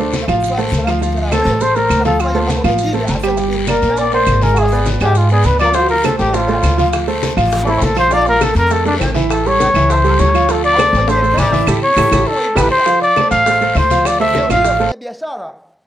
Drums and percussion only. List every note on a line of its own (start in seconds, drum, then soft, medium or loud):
0.13 high conga medium
0.13 short guiro medium
0.13 maracas medium
0.28 high conga soft
0.28 short guiro medium
0.28 claves medium
0.28 maracas soft
0.43 high conga soft
0.43 long guiro medium
0.43 maracas medium
0.59 high conga soft
0.59 maracas soft
0.72 high conga medium
0.72 short guiro medium
0.72 maracas medium
0.87 short guiro medium
0.87 claves medium
0.87 maracas soft
1.02 high conga soft
1.02 long guiro medium
1.02 maracas medium
1.17 high conga soft
1.17 maracas soft
1.32 high conga medium
1.32 short guiro medium
1.32 claves medium
1.32 maracas medium
1.46 high conga soft
1.46 short guiro medium
1.46 maracas soft
1.61 high conga soft
1.61 long guiro medium
1.61 maracas medium
1.76 high conga soft
1.76 maracas soft
1.89 high conga medium
1.89 short guiro medium
1.89 claves medium
1.89 maracas medium
2.05 high conga medium
2.05 short guiro medium
2.05 maracas soft
2.20 high conga soft
2.20 long guiro medium
2.20 claves medium
2.20 maracas medium
2.34 high conga soft
2.34 maracas soft
2.49 high conga medium
2.49 short guiro medium
2.49 maracas medium
2.64 high conga soft
2.64 short guiro medium
2.64 claves medium
2.64 maracas soft
2.78 high conga soft
2.78 long guiro medium
2.78 maracas medium
2.93 high conga soft
2.93 maracas soft
3.08 high conga medium
3.08 short guiro medium
3.08 maracas medium
3.22 short guiro medium
3.22 claves medium
3.22 maracas soft
3.37 high conga soft
3.37 long guiro medium
3.37 maracas medium
3.52 high conga soft
3.52 maracas soft
3.67 high conga medium
3.67 short guiro medium
3.67 claves medium
3.67 maracas medium
3.82 high conga soft
3.82 short guiro medium
3.82 maracas soft
3.97 high conga soft
3.97 long guiro medium
3.97 maracas medium
4.12 high conga soft
4.12 maracas soft
4.26 high conga medium
4.26 short guiro medium
4.26 claves medium
4.26 maracas medium
4.41 high conga medium
4.41 short guiro medium
4.41 maracas soft
4.56 high conga soft
4.56 long guiro medium
4.56 claves medium
4.56 maracas medium
4.72 high conga soft
4.72 maracas soft
4.85 high conga medium
4.85 short guiro medium
4.85 maracas medium
5.00 high conga soft
5.00 short guiro medium
5.00 claves medium
5.00 maracas soft
5.15 high conga soft
5.15 long guiro medium
5.15 maracas medium
5.29 high conga soft
5.29 maracas soft
5.43 high conga medium
5.43 short guiro medium
5.43 maracas medium
5.59 short guiro medium
5.59 claves medium
5.59 maracas soft
5.73 high bongo medium
5.73 high conga soft
5.73 long guiro medium
5.73 maracas medium
5.89 high bongo soft
5.89 high conga soft
5.89 maracas soft
6.03 high bongo medium
6.03 high conga medium
6.03 short guiro medium
6.03 claves medium
6.03 maracas medium
6.19 high conga soft
6.19 short guiro medium
6.19 maracas soft
6.34 high bongo medium
6.34 high conga soft
6.34 long guiro medium
6.34 maracas medium
6.49 high bongo soft
6.49 high conga soft
6.49 maracas soft
6.63 high bongo soft
6.63 low bongo medium
6.63 high conga medium
6.63 short guiro medium
6.63 claves medium
6.63 maracas medium
6.78 high bongo soft
6.78 high conga medium
6.78 short guiro medium
6.78 maracas soft
6.93 high bongo medium
6.93 high conga soft
6.93 long guiro medium
6.93 claves medium
6.93 maracas medium
7.08 high bongo soft
7.08 high conga soft
7.08 maracas soft
7.23 high bongo medium
7.23 high conga medium
7.23 short guiro medium
7.23 maracas medium
7.38 high conga soft
7.38 short guiro medium
7.38 claves medium
7.38 maracas soft
7.52 high bongo medium
7.52 high conga soft
7.52 long guiro medium
7.52 maracas medium
7.67 high bongo soft
7.67 high conga soft
7.67 maracas soft
7.81 high bongo soft
7.81 low bongo medium
7.81 high conga medium
7.81 short guiro medium
7.81 maracas medium
7.96 high bongo soft
7.96 short guiro medium
7.96 claves medium
7.96 maracas soft
8.11 high bongo medium
8.11 high conga soft
8.11 long guiro medium
8.11 maracas medium
8.26 high bongo soft
8.26 high conga soft
8.26 maracas soft
8.41 high bongo medium
8.41 high conga medium
8.41 short guiro medium
8.41 claves medium
8.41 maracas medium
8.56 high conga soft
8.56 short guiro medium
8.56 maracas soft
8.70 high bongo medium
8.70 high conga soft
8.70 long guiro medium
8.70 maracas medium
8.86 high bongo soft
8.86 high conga soft
8.86 maracas soft
9.00 high bongo soft
9.00 low bongo medium
9.00 high conga medium
9.00 short guiro medium
9.00 claves medium
9.00 maracas medium
9.14 high bongo soft
9.14 high conga medium
9.14 short guiro medium
9.14 maracas soft
9.29 high bongo medium
9.29 high conga soft
9.29 long guiro medium
9.29 claves medium
9.29 maracas medium
9.45 high bongo soft
9.45 high conga soft
9.45 maracas soft
9.59 high bongo medium
9.59 high conga medium
9.59 short guiro medium
9.59 maracas medium
9.74 high conga soft
9.74 short guiro medium
9.74 claves medium
9.74 maracas soft
9.90 high bongo medium
9.90 high conga soft
9.90 long guiro medium
9.90 maracas medium
10.04 high bongo soft
10.04 high conga soft
10.04 maracas soft
10.19 high bongo soft
10.19 low bongo medium
10.19 high conga medium
10.19 short guiro medium
10.19 maracas medium
10.34 high bongo soft
10.34 short guiro medium
10.34 claves medium
10.34 maracas soft
10.49 high bongo medium
10.49 high conga soft
10.49 long guiro medium
10.49 maracas medium
10.64 high bongo soft
10.64 high conga soft
10.64 maracas soft
10.79 high bongo medium
10.79 high conga medium
10.79 short guiro medium
10.79 claves medium
10.79 maracas medium
10.93 high conga soft
10.93 short guiro medium
10.93 maracas soft
11.08 high bongo medium
11.08 high conga soft
11.08 long guiro medium
11.08 maracas medium
11.23 high bongo soft
11.23 high conga soft
11.23 maracas soft
11.38 high bongo soft
11.38 low bongo medium
11.38 high conga medium
11.38 short guiro medium
11.38 claves medium
11.38 maracas medium
11.52 high bongo soft
11.52 high conga medium
11.52 short guiro medium
11.52 maracas soft
11.67 low bongo loud
11.67 high conga loud
11.67 long guiro loud
11.67 claves loud
11.67 maracas medium
11.97 low bongo loud
11.97 high conga medium
11.97 long guiro loud
11.97 claves loud
11.97 maracas loud
12.11 low bongo loud
12.11 high conga loud
12.11 long guiro loud
12.11 claves loud
12.11 maracas loud
12.56 low bongo loud
12.56 high conga loud
12.56 long guiro medium
12.56 claves loud
12.56 maracas loud
12.86 high bongo medium
12.86 high conga soft
12.86 long guiro medium
12.86 maracas medium
13.02 high conga soft
13.02 maracas soft
13.16 high bongo medium
13.16 high conga medium
13.16 short guiro medium
13.16 claves medium
13.16 maracas soft
13.31 high bongo soft
13.31 high conga soft
13.31 short guiro medium
13.31 maracas medium
13.45 high bongo medium
13.45 high conga soft
13.45 long guiro medium
13.45 maracas medium
13.61 high bongo soft
13.61 high conga soft
13.61 maracas soft
13.75 high bongo soft
13.75 low bongo medium
13.75 high conga medium
13.75 short guiro medium
13.75 claves medium
13.75 maracas soft
13.90 high bongo soft
13.90 high conga medium
13.90 short guiro medium
13.90 maracas medium
14.05 high bongo medium
14.05 high conga soft
14.05 long guiro medium
14.05 claves medium
14.05 maracas medium
14.21 high conga soft
14.21 maracas soft
14.35 high bongo medium
14.35 high conga medium
14.35 short guiro medium
14.35 maracas soft
14.50 high bongo soft
14.50 high conga soft
14.50 low conga medium
14.50 short guiro medium
14.50 claves medium
14.50 maracas medium
14.65 high bongo medium
14.65 high conga soft
14.65 long guiro medium
14.65 maracas medium
14.79 high bongo soft
14.79 high conga soft
14.79 maracas soft